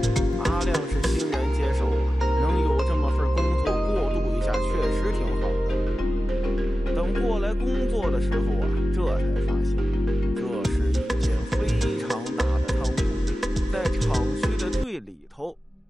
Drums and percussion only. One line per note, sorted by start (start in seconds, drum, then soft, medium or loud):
0.03 mid tom medium
0.03 shaker medium
0.16 kick medium
0.16 low conga medium
0.16 shaker medium
0.33 high conga medium
0.45 kick loud
0.45 cross-stick loud
0.45 high conga medium
0.45 shaker medium
0.61 shaker medium
0.74 cross-stick loud
0.74 low conga medium
0.74 shaker medium
1.03 cross-stick medium
1.03 open hi-hat medium
1.03 high conga medium
1.03 shaker medium
1.20 shaker medium
10.65 kick loud
10.65 shaker medium
10.94 shaker medium
11.10 cross-stick loud
11.10 shaker medium
11.23 kick medium
11.23 shaker medium
11.52 kick medium
11.52 cross-stick medium
11.52 shaker soft
11.68 mid tom medium
11.68 shaker medium
11.81 shaker medium
12.10 cross-stick medium
12.10 shaker medium
12.26 shaker medium
12.40 cross-stick loud
12.40 shaker medium
12.69 kick medium
12.69 cross-stick medium
12.69 shaker medium
12.85 shaker medium
12.98 kick loud
12.98 shaker medium
13.27 shaker medium
13.43 cross-stick loud
13.43 shaker medium
13.56 kick medium
13.56 shaker medium
13.85 kick medium
13.85 cross-stick medium
13.85 shaker soft
14.01 mid tom medium
14.01 shaker medium
14.14 kick medium
14.14 shaker medium
14.43 kick medium
14.43 cross-stick loud
14.43 shaker medium
14.59 shaker medium
14.73 shaker medium